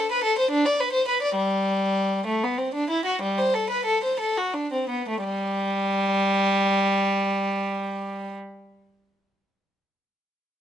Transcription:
0.00 A4
0.12 B4
0.24 A4
0.39 C5
0.51 D4
0.66 D5
0.80 B4
0.93 C5
1.08 B4
1.22 D5
1.36 G3
2.27 A3
2.43 B3
2.58 C4
2.74 D4
2.90 E4
3.05 F#4
3.22 G3
3.38 C5
3.54 A4
3.70 B4
3.85 A4
4.04 C5
4.20 A4
4.37 F#4
4.54 D4
4.73 C4
4.90 B3
5.09 A3
5.24 G3

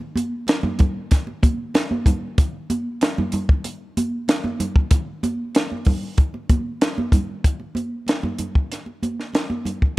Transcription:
0.00 muted conga
0.16 closed hi-hat, high conga
0.47 snare, closed hi-hat, muted conga
0.63 muted conga, high conga, low conga
0.79 kick, closed hi-hat, low conga
1.11 kick, snare, closed hi-hat, muted conga
1.27 muted conga
1.43 kick, closed hi-hat, high conga
1.74 snare, closed hi-hat, muted conga
1.91 high conga
2.06 kick, closed hi-hat, low conga
2.38 kick, closed hi-hat, muted conga
2.70 closed hi-hat, high conga
3.01 snare, closed hi-hat, muted conga
3.18 muted conga, high conga, low conga
3.32 closed hi-hat, low conga
3.49 kick
3.64 closed hi-hat, muted conga
3.97 closed hi-hat, high conga
4.28 snare, closed hi-hat, muted conga
4.44 muted conga, high conga
4.60 closed hi-hat, low conga
4.76 kick
4.91 kick, closed hi-hat, muted conga
5.23 closed hi-hat, high conga
5.55 snare, closed hi-hat
5.72 high conga
5.85 kick, open hi-hat, low conga
6.17 kick, closed hi-hat, muted conga
6.34 muted conga
6.49 kick, closed hi-hat, high conga
6.81 snare, closed hi-hat
6.98 muted conga, high conga
7.12 kick, closed hi-hat, low conga
7.44 kick, closed hi-hat
7.60 muted conga
7.75 closed hi-hat, high conga
8.07 snare, closed hi-hat, muted conga
8.23 muted conga, high conga, low conga
8.39 closed hi-hat, low conga
8.55 kick
8.72 snare, closed hi-hat
8.86 muted conga
9.03 closed hi-hat, high conga
9.20 snare
9.34 snare, closed hi-hat, muted conga
9.50 muted conga, high conga
9.65 closed hi-hat, low conga
9.82 kick

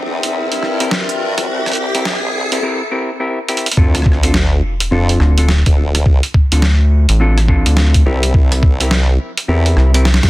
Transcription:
Already playing: C4 A#4 C5 E5, riser
0.05 E2
0.23 closed hi-hat
0.52 G2, closed hi-hat
0.63 cross-stick
0.80 C4 E4 G4 A#4, closed hi-hat
0.91 snare
1.09 closed hi-hat
1.37 E2, cross-stick, closed hi-hat
1.48 C2
1.66 cross-stick, closed hi-hat
1.68 closed hi-hat
1.72 closed hi-hat
1.73 closed hi-hat
1.75 closed hi-hat
1.95 C4 E4 G4 A#4, closed hi-hat
2.05 B1, snare
2.34 C2
2.52 C4 E4 G4 A#4, closed hi-hat
2.62 C4 E4 G4 A#4
2.91 C4 E4 G4 A#4
3.20 C4 E4 G4 A#4
3.49 C4 E4 G4 A#4, closed hi-hat
3.57 closed hi-hat
3.66 closed hi-hat
3.72 closed hi-hat
3.77 D2 C4 D4 F4 A4, kick, sub drop
3.95 cross-stick, closed hi-hat
4.02 kick, cross-stick
4.12 cross-stick
4.23 C4 D4 F4 A4, closed hi-hat
4.34 snare
4.80 closed hi-hat
4.91 F2 C4 D4 F4 A4
5.09 closed hi-hat
5.20 D2, cross-stick
5.38 C4 D4 F4 A4, closed hi-hat
5.49 snare
5.66 D2, kick, closed hi-hat
5.95 cross-stick, closed hi-hat
6.06 kick
6.23 closed hi-hat
6.34 kick
6.52 D2 C4 D4 F4 A4, closed hi-hat
6.62 snare
7.09 A1, closed hi-hat
7.20 C4 D4 F4 A4
7.38 cross-stick, closed hi-hat
7.48 C4 D4 F4 A4, kick
7.66 D2, closed hi-hat
7.77 snare
7.94 kick, closed hi-hat
8.06 C2 C4 E4 G4 A#4
8.23 closed hi-hat
8.34 C2, kick
8.52 cross-stick, closed hi-hat
8.63 kick
8.80 C4 E4 G4 A#4, closed hi-hat
8.91 snare
9.38 closed hi-hat
9.48 E2 C4 E4 G4 A#4
9.66 closed hi-hat
9.77 C2, cross-stick
9.94 C4 E4 G4 A#4, closed hi-hat
10.05 snare
10.14 snare
10.23 C2, kick, snare, closed hi-hat

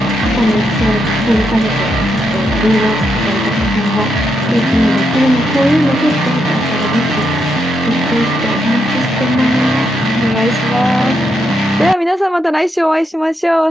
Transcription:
0.06 C2 G2
0.23 C2 A2
0.57 C2 A2
0.73 C2 G2
1.06 C2 G2
1.20 C2 A2
1.54 C2 A2
1.69 C2 G2
2.02 C2 G2
2.18 C2 A2
2.51 C2 A2
2.69 C2 G2
3.02 C2 G2
3.17 C2 A2
3.51 C2 A2
3.67 C2 G2
3.99 C2 G2
4.15 C2 A2
4.49 C2 A2
4.66 F2 C3
4.97 F2 C3
5.13 F2 D3
5.46 F2 D3
5.62 F2 C3
5.95 F2 C3
6.12 F2 D3
6.45 F2 D3
6.61 F2 C3
6.93 F2 C3
7.09 F2 D3
7.41 F2 D3
7.57 F2 C3
7.90 F2 C3
8.07 F2 D3
8.39 F2 D3
8.55 C2 G2
8.87 C2 G2
9.03 C2 A2
9.38 C2 A2
9.53 C2 G2
9.85 C2 G2
10.02 C2 A2
10.36 C2 A2
10.51 C2 G2
10.83 C2 G2
11.00 C2 A2
11.31 C2 A2
11.49 C2 G2
11.80 C2 G2

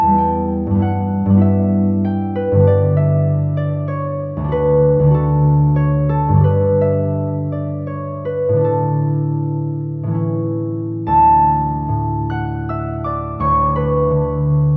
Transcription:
Already playing: E4 B4 G5 A5 B5
0.02 E2
0.07 G3
0.11 B3 E4
0.18 G5
0.67 G2
0.71 G3 B3
0.79 E4 F#5
1.26 G2
1.30 G3
1.34 B3 E4
1.41 E5
2.05 G5
2.35 B4
2.52 G2 D3
2.59 B3
2.63 G4
2.67 D5
2.97 E5
3.57 D5
3.88 C#5
4.37 D2 D3
4.44 D4
4.48 F#4 B4
4.99 D2 D3
5.07 D4 F#4
5.14 A4
5.76 C#5
6.09 A4
6.28 G2
6.33 D3 D4
6.40 G4 B4
6.81 E5
7.52 D5
7.87 C#5
8.25 B4
8.49 A2
8.53 D3 D4
8.60 E4 A4
10.03 A2 E3
10.11 C#4 E4
11.07 D2 A4 A5
11.89 A2
12.30 F#5 F#6
12.69 E5 E6
13.04 D5 D6
13.40 D2 C#5 C#6
13.76 B4 B5
14.11 D3

